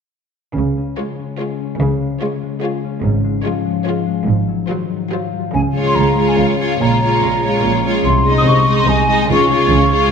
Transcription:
0.55 C#2 C#3
0.77 C#4
0.97 G#3 F4 C#5
1.19 C#4
1.39 G#3 F4 G#4 C#5
1.60 C#4
1.80 C#2 C#3
2.01 G#3
2.22 G#3 C#4 F4 C#5
2.43 G#3
2.62 G#3 F4 G#4 C#5
2.84 C#4
3.03 G#1 G#2
3.24 G#3
3.44 F3 G#3 F4 C#5
3.65 G#3
3.86 G#3 F4 C#5
4.06 G#3
4.27 G#1 G#2
4.48 F#3
4.69 D#3 F#3 F4 C5
4.91 F#3
5.11 F#3 F4 C5
5.33 F#3
5.54 C#2 C#3 G#5
5.75 G#3 C#4 F4 C#5
5.86 C6
5.95 C#2 C#3 F4 A#5
6.17 G#3 F4 G#4 C#5
6.28 G#5
6.38 C#2 C#3 C#5 F5
6.59 G#3 F4 C#5
6.70 F5
6.81 A#1 A#2 G#3 F4 C#5 A#5
7.02 G#3 F4 C#5
7.23 A#1 A#2 C#4
7.43 G#3 F4 C#5
7.64 A#1 A#2 G#4
7.85 G#3 C#4 F4 C#5
8.05 C2 C3 C6
8.26 G#3 D#4 D#5
8.38 D#6
8.46 C2 C3 D#4 C#6
8.67 G#3 D#4 G#4 D#5
8.78 C6
8.87 C2 C3 D#4 G#5
9.08 G#3 D#4 D#5
9.21 G#5
9.29 C#2 C#3 G#3 F4 C#5 C#6
9.51 G#3 F4 C#5
9.70 C#2 C#3 F4
9.91 G#3 F4 G#4 C#5

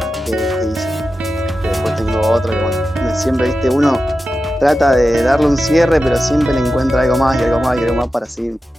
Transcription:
Already playing: G#2 C#5 D#5
0.32 F#2 E4 F#4 C#5
0.76 D#4 E5
1.20 E4 C#5
1.64 F#4 E5
2.08 A4 D#5
2.52 F#4 C#5
2.96 D#4 E5
3.39 E4 C#5
3.83 F#4 E5
4.26 A4 D#5
4.70 B1 E4 C#5
5.14 D#4 E5
5.58 E4 C#5
6.02 F#4 E5
6.46 B4 D#5
6.89 C#5
7.33 D#4 E5
7.77 E4 C#5

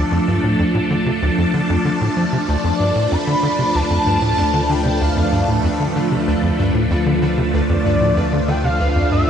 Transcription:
Already playing: D2 F3 A3 D4 A4 D5
0.12 F2
0.28 G2
0.44 A2
0.59 F2
0.75 A2
0.90 D3
1.06 C3
1.22 D2
1.38 F2
1.54 D3
1.70 F2
1.85 D3
2.01 A2
2.17 F3
2.33 C3
2.48 D2 B4 D5
2.64 F2
2.80 G2
2.96 A2
3.12 F2 B5
3.27 D3
3.43 D3
3.59 C3
3.75 D2 A5
3.90 F2
4.06 G2
4.22 A2
4.38 F2
4.54 D3
4.70 D3 G5
4.85 C3
5.01 D2 F5
5.17 F2
5.32 G2
5.48 A2
5.64 F2
5.80 D3
5.96 D3
6.12 C3
6.27 D2
6.43 F2
6.59 G2
6.75 A2
6.90 F2
7.06 D3
7.22 D3
7.38 C3
7.54 D2 D5
7.69 F2
7.85 G2
8.01 A2
8.17 F2
8.33 D3
8.48 D3 G5
8.64 C3 F5
8.80 D2 F5
8.96 F2
9.12 G2 E5

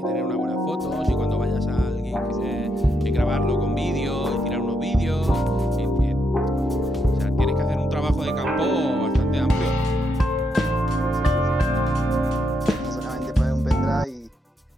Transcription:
Already playing: F#3 C4 D#4 F4 A#4
0.02 F#3 C4 D#4 F4 C5
0.39 D#5 F#5
0.56 F#5 A#5
0.91 D#5 F#5
1.07 G1 G3 A#3 D4 F4 A4, kick, closed hi-hat
1.43 closed hi-hat
1.78 A1, kick, closed hi-hat
2.12 G3 A3 D4 F4 G4, finger snap, closed hi-hat
2.19 A#3
2.49 closed hi-hat
2.83 D2, kick, closed hi-hat
3.18 G1 G3 A#3 D4 F4 F#4, kick, closed hi-hat
3.27 G4
3.36 F4 D5
3.53 D4 A#4, closed hi-hat
3.71 C4 A4
3.89 closed hi-hat
4.07 A#3 G4
4.23 G3 A#3 D4 F4 A4, finger snap, closed hi-hat
4.32 A#4
4.59 closed hi-hat
4.94 F1, kick, closed hi-hat
5.28 A#1 G3 C4 D4 F4 A#4, kick, closed hi-hat
5.63 closed hi-hat
5.99 C2, kick, closed hi-hat
6.33 G3 C4 D4 F4 G#4, finger snap, closed hi-hat
6.43 A4
6.69 closed hi-hat
7.04 C2, kick, closed hi-hat
7.38 F1 G3 C4 D4 D#4 G4, kick, closed hi-hat
7.47 A4
7.74 closed hi-hat
8.10 kick, closed hi-hat
8.27 F4 D5
8.43 G3 C4 D4 D#4 A4 C5, finger snap, closed hi-hat
8.62 C4 A4
8.80 closed hi-hat
9.14 F1, kick, closed hi-hat
9.49 A#1 D3 A3 C4 A4, kick, crash
9.84 closed hi-hat
10.20 C5, kick, closed hi-hat
10.55 A1 C4 D4 F4 C5, snare, closed hi-hat
10.91 closed hi-hat
11.25 F1 D5, kick, closed hi-hat
11.60 A#1 D3 A3 C4 C5, kick, closed hi-hat
11.95 closed hi-hat
12.31 closed hi-hat
12.66 snare, closed hi-hat
13.01 closed hi-hat
13.36 D2, kick, closed hi-hat
13.71 G1 F3 A3 A#3 C4 D4 F4 A4, kick, closed hi-hat

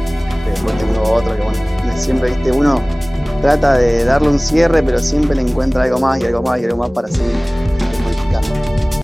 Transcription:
Already playing: E1 E3 B3 E4 G4 D5 F#5
0.16 closed hi-hat
0.30 closed hi-hat
0.58 F#3 F#4
0.62 F#1 A4, snare, closed hi-hat
0.68 C5
0.73 snare
0.82 snare
0.88 snare, closed hi-hat
1.27 closed hi-hat
1.48 snare
1.60 closed hi-hat
1.88 E3 B3
1.93 E1 G4, closed hi-hat
1.98 D5
2.13 snare
2.25 closed hi-hat
2.58 closed hi-hat
2.78 snare
2.90 closed hi-hat
3.18 D3 A3
3.23 D1 F#4, closed hi-hat
3.28 D5
3.41 closed hi-hat
3.56 closed hi-hat
3.88 closed hi-hat
4.09 snare
4.21 snare, closed hi-hat
4.49 E3 B3
4.54 E1 G4, closed hi-hat
4.59 D5
4.86 closed hi-hat
5.19 closed hi-hat
5.37 closed hi-hat
5.52 closed hi-hat
5.80 F#3 F#4
5.87 A4 C5
7.10 E3 B3
7.15 E1 G4 A4 A5, kick, closed hi-hat, crash
7.20 D5
7.35 snare
7.47 closed hi-hat
7.66 E1, kick
7.79 snare, closed hi-hat
8.00 snare
8.12 closed hi-hat
8.31 kick
8.40 D3 A3
8.45 D1 F#4, closed hi-hat
8.50 D5
8.63 closed hi-hat
8.77 kick, closed hi-hat

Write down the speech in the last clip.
Este, después tengo otro que, bueno, siempre, viste, uno trata de darle un cierre, pero siempre le encuentra algo más y algo más y algo más para seguir este, modificando.